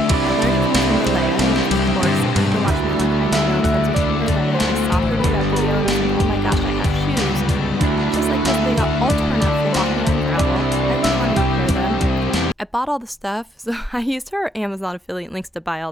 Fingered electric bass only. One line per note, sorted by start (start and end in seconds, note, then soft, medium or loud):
0.10 0.31 C2 medium
0.43 0.63 C2 medium
0.74 0.95 C2 medium
1.06 1.27 C2 medium
1.39 1.60 C2 medium
1.70 1.91 C2 medium
2.02 2.23 G2 medium
2.35 2.56 G2 medium
2.68 2.94 D2 medium
2.99 3.26 D2 medium
3.31 3.58 D2 medium
3.65 3.91 D2 medium
3.96 4.22 D2 medium
4.28 4.54 D3 medium
4.61 4.87 D2 medium
4.93 5.19 A1 medium
5.25 5.78 G1 medium
5.87 6.14 G1 medium
6.20 6.47 G1 medium
6.52 6.79 G1 medium
6.84 7.11 G1 medium
7.17 7.71 C#2 medium
7.81 8.08 D2 medium
8.14 8.41 D2 medium
8.45 8.72 D2 medium
8.77 9.05 D2 medium
9.10 9.37 D2 medium
9.42 9.70 D3 medium
9.75 10.02 D2 medium
10.07 10.34 D2 medium
10.39 10.93 C2 medium
11.04 11.31 C2 medium
11.36 11.63 C2 medium
11.70 11.96 C2 medium
12.01 12.28 C2 medium
12.33 12.52 E2 medium